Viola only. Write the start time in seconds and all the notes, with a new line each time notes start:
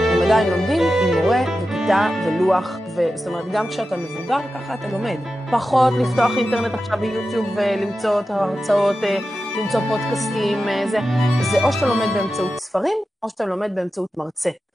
Already playing: A4
0.24 G4
0.78 B4
1.12 A4
1.23 G4
1.46 E4
1.69 D4
2.14 C#4
3.05 D4
3.27 D4
3.50 D4
3.71 D4
3.92 D4
4.15 D4
4.37 E4
4.59 E4
4.80 E4
5.02 E4
5.25 E4
5.47 E4
5.69 F#4
6.12 F#4
6.56 E4
7.00 F#4
7.45 F#4
7.89 E4
8.34 F#3
8.45 A3
8.56 D4
8.68 F#4
8.79 D4
8.89 A3
9.00 F#3
9.11 A3
9.22 D4
9.33 F#4
9.43 D4
9.54 A3
9.66 E3
9.76 A3
9.87 C#4
9.98 E4
10.09 C#4
10.20 A3
10.31 E3
10.42 A3
10.52 C#4
10.64 E4
10.75 C#4
10.85 A3
10.96 D4
11.40 E4
11.84 E4
12.29 D4